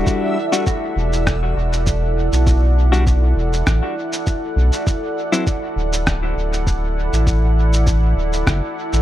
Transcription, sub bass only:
0.96 E1
1.57 E1
2.32 B1
3.36 E1
3.67 A1
4.56 B1
5.76 D1
6.36 D1
7.13 A1
8.17 D1
8.47 F#1
8.93 A1

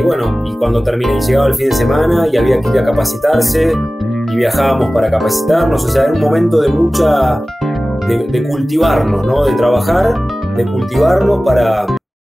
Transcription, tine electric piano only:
Already playing: C5
0.12 D#5
0.23 A#3 D#4 G#4 C5
1.04 A#3 D#4 G#4 C5
1.71 A#3 D#4 G#4 C5
2.38 A3 D4 G4 C5
2.65 A3 D4 G4 C5 F5
2.95 D5
3.33 A3 D4 G4 C5
3.69 C#5
3.73 D5
4.28 E5
4.53 A3 D4 G4 C5
4.81 E5
5.20 A3 D4 G4 C5
5.60 B3 E4 A4 C#5
5.88 E5
6.16 D5
6.67 A3 D4 G4 C5
6.93 A3 D4 G4 C5 D5
7.48 F5
7.61 A3 D4 G4 C5
8.02 F5
8.81 A3 D4 G4 B4 F5
8.96 D#5
9.08 D5
9.24 C5
9.36 B4
9.47 A3 D4 G4 B4
9.62 F4
9.77 A4
9.87 A3 D4 G4 B4
10.03 C5
10.16 D5
10.29 D#5
10.42 D5
10.56 F4
10.67 A4
10.82 D5
10.94 G3 C4 F4 A#4 D#5
11.21 G3 C4 F4 A#4
11.88 G3 C4 F4 C5

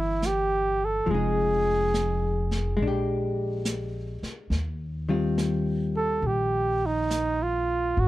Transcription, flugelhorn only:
Already playing: E4
0.26 G4
0.85 A4
1.11 G#4
5.97 A4
6.27 G4
6.86 D#4
7.43 F4
8.00 F#4

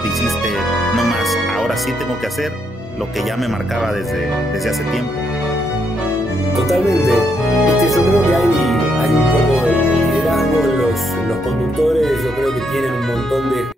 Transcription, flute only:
0.26 G#6
0.54 G#6
1.11 A#6
1.70 B6
3.47 B4
3.75 C#5
4.02 D5
4.60 B4
5.14 A4
5.69 B4
5.95 C#5
6.25 D5
6.53 B4
6.81 C#5
7.07 D5
7.35 D#5
7.92 C#5
8.21 B4
8.50 A#4
9.06 D#5
9.65 C#5
10.23 C#5
10.54 B4
10.84 A#4

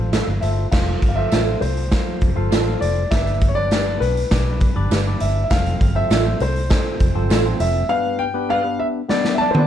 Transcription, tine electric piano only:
Already playing: F4 A4 C5 F5
0.42 F4 A4 C5 E5
0.72 F4 A4 C5 F5
1.18 F4 A4 C5 F5
1.47 F4 A4 C5 F5
1.91 F4 A4 C5 F5
2.36 F4 A4 C5 F5
2.65 F4 A4 C5 F5
3.11 G2 D4 G4 B4 D5
3.56 D4 G4 B4 D5
3.85 D4 G4 B4 D5
4.31 D4 G4 B4 D5
4.76 D4 G4 B4 D5
5.07 D4 G4 B4 D5
5.51 C4 F4 A4 C5
5.95 C4 F4 A4 C5
6.25 C4 F4 A4 C5
6.70 C4 F4 A4 C5
7.15 C4 F4 A4 C5
7.45 C4 F4 A4 C5
7.89 G2 B3 D4 G4 B4
8.34 B3 D4 G4 B4
8.64 B3 D4 G4 B4
9.09 B3 D4 G4 B4
9.54 B3 D4 G4 B4

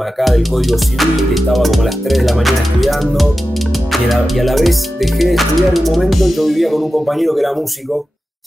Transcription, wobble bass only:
0.27 A1
1.37 B1
2.10 D2
2.83 E1
3.20 D2
4.30 E1
5.03 A1
6.12 A1

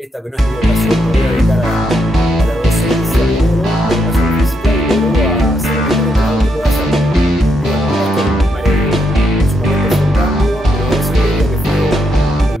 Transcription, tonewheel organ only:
0.37 C#4 E4 A4 C#5
1.62 C#4 E4 A4 C#5
2.39 C#4 E4 A4 C#5
3.63 C#4 E4 A4 B4
4.39 C#4 E4 A4 C#5
4.64 A3 D4 A4 D5
5.65 A3 D4 A4 D5
6.40 A3 D4 A4 D5
7.66 A3 D4 A4 D5
7.91 G3 D4 G4 D5
8.38 G3 D4 G4 D5
9.63 G3 D4 G4 D5
10.38 G3 D4 G4 D5
11.65 G3 D4 G4 A4
12.37 G3 D4 G4 D5

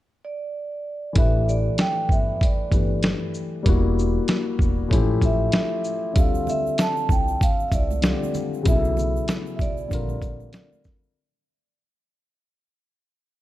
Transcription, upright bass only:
1.16 A1
2.09 G1
2.72 G1
3.66 E1
4.59 E1
4.91 A1
5.21 A1
6.16 D2
7.09 C2
7.72 C2
8.66 B1
9.59 B1
9.91 A#1
10.21 A#1

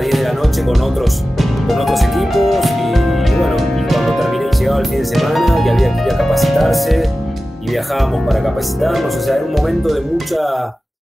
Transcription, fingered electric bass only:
0.45 C2
1.07 F1
1.39 A#1
1.58 G#1
1.89 D2
2.01 D#2
2.96 C2
3.58 C2
4.53 C#2
5.48 A#1
6.10 F1
6.42 muted fingered electric bass stroke
6.60 A#1
6.91 C2
7.05 C#2
8.00 C2
8.62 C2
9.57 C#2

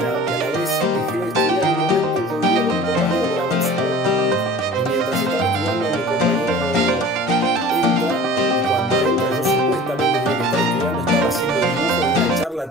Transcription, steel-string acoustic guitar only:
0.01 C3
0.28 D3
0.54 D#3
0.81 G3 A#3 D#4 G4
0.95 D#4 G4
1.08 A#2
1.35 G3 A#3 D#4 G4
1.49 D#4 G4
1.62 D#3
1.89 G3 A#3 D#4 G4
2.03 D#4 G4
2.16 A#2
2.42 G3 A#3 D#4 G4
2.70 F2
2.97 F3 A3 C4 F4
3.11 C4 F4
3.24 C3
3.51 F3 A3 C4 F4
3.78 C3
4.04 D#3 G3 C4 G4
4.32 A2
4.59 G2
4.85 F2
5.12 F3 A3 C4 F4
5.39 G2
5.66 A2
5.93 A#2
6.20 F3 A#3 D4 F4
6.34 D4 F4
6.47 F2
6.74 F3 A#3 D4 F4
6.87 D4 F4
7.01 A#2
7.28 F3 A#3 D4 F4
7.42 D4 F4
7.56 F2
7.83 F3 A#3 D4 F4
7.96 D4 F4
8.09 C3
8.36 D#3 G3 C4 G4
8.50 C4 G4
8.64 G2
8.90 D#3 G3 C4 G4
9.04 C4 G4
9.18 C3
9.44 D#3 G3 C4 G4
9.58 C4 G4
9.72 D3
9.99 C3
10.26 A#2
10.53 F3 A#3 D4 F4
10.80 F2
11.07 F3 A#3 D4 F4
11.21 D4 F4
11.35 A#2
11.62 F3 A#3 D4 F4
11.89 F2
12.15 F3 A#3 D4 F4
12.29 D4 F4

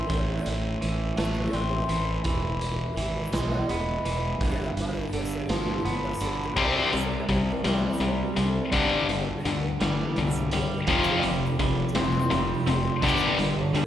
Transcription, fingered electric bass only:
0.10 A1
0.47 A1
0.84 A1
1.19 A1
1.53 A1
1.89 A1
2.26 E1
2.97 G#1
3.33 B1
3.69 E1
4.06 E1
4.42 G1
4.77 G1
5.13 G1
5.50 G1
5.85 G1
6.21 G1
6.57 C2
6.94 C2
7.29 C2
7.65 C2
8.00 C2
8.37 C2
8.73 G1
9.09 G1
9.45 D2
9.81 G1
10.18 C2
10.88 F1
11.25 F1
11.59 F1
11.94 F1
12.32 F1
12.67 F1
13.03 G1
13.38 G1
13.73 D2

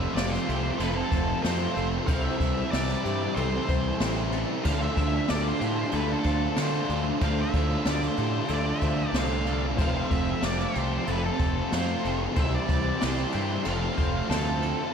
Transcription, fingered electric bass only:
0.15 F1
0.49 C2
0.79 F1
1.12 F1
1.45 F2
1.77 F1
2.09 C2
2.40 C2
2.73 C2
3.05 G2
3.36 C2
3.69 C2
4.00 A1
4.66 D2
4.97 D2
5.30 D2
5.61 A2
5.93 D2
6.25 D2
6.57 D3
6.89 D2
7.22 D2
7.54 D2
7.86 D2
8.18 A2
8.49 D2
8.83 D2
9.13 C2
9.79 F1
10.11 F1
10.43 F1
10.76 C2
11.08 F1
11.40 F1
11.72 F2
12.05 F1
12.37 C2
12.69 C2
13.03 C2
13.34 G2
13.66 F1
13.98 F1
14.29 D2

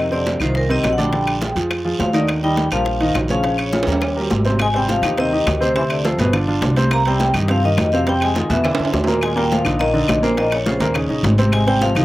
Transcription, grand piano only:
0.11 C3 C4 C5
0.40 D#3 D#4 F4
0.69 C3 C4 C5
0.97 D3 D4 D5
1.12 D3 D4 D5
1.42 F3 F4 G#4
1.56 F3 F4 G#4
1.85 F3 F4 G#4
2.13 D#3 D#4 D#5
2.43 D#3 D#4 D#5
2.72 G3 G4 A#4
3.00 D#3 D#4 D#5
3.30 C#3 C#4 C#5
3.44 C#3 C#4 C#5
3.73 F3 F4 G#4
3.87 G3 G4 A#4
4.16 G3 G4 A#4
4.45 C3 C4 C5
4.74 C3 C4 C5
5.03 D#3 D#4 G4
5.18 C3 C4 C5
5.32 D#3 D#4 G4
5.60 C3 C4 C5
5.75 C3 C4 C5
6.04 F3 F4 A4
6.19 B2 B3 B4
6.33 D3 D4 F4
6.47 D3 D4 F4
6.76 C3 C4 C5
7.06 C3 C4 C5
7.35 D#3 D#4 G4
7.49 C3 C4 C5
7.64 D#3 D#4 G4
7.93 C3 C4 C5
8.07 C3 C4 C5
8.36 D#3 D#4 F4
8.49 B2 B3 B4
8.64 D3 D4 E4
8.78 D3 D4 E4
9.07 A#2 A#3 A#4
9.36 A#2 A#3 A#4
9.64 D3 D4 D#4
9.80 A#2 A#3 A#4
9.94 D3 D4 D#4
10.22 A#2 A#3 A#4
10.37 A#2 A#3 A#4
10.66 C#3 C#4 F4
10.80 A#2 A#3 A#4
10.94 C#3 C#4 D#4
11.09 C#3 C#4 D#4
11.38 C3 C4 C5
11.67 C3 C4 C5
11.96 D#3 D#4 G4

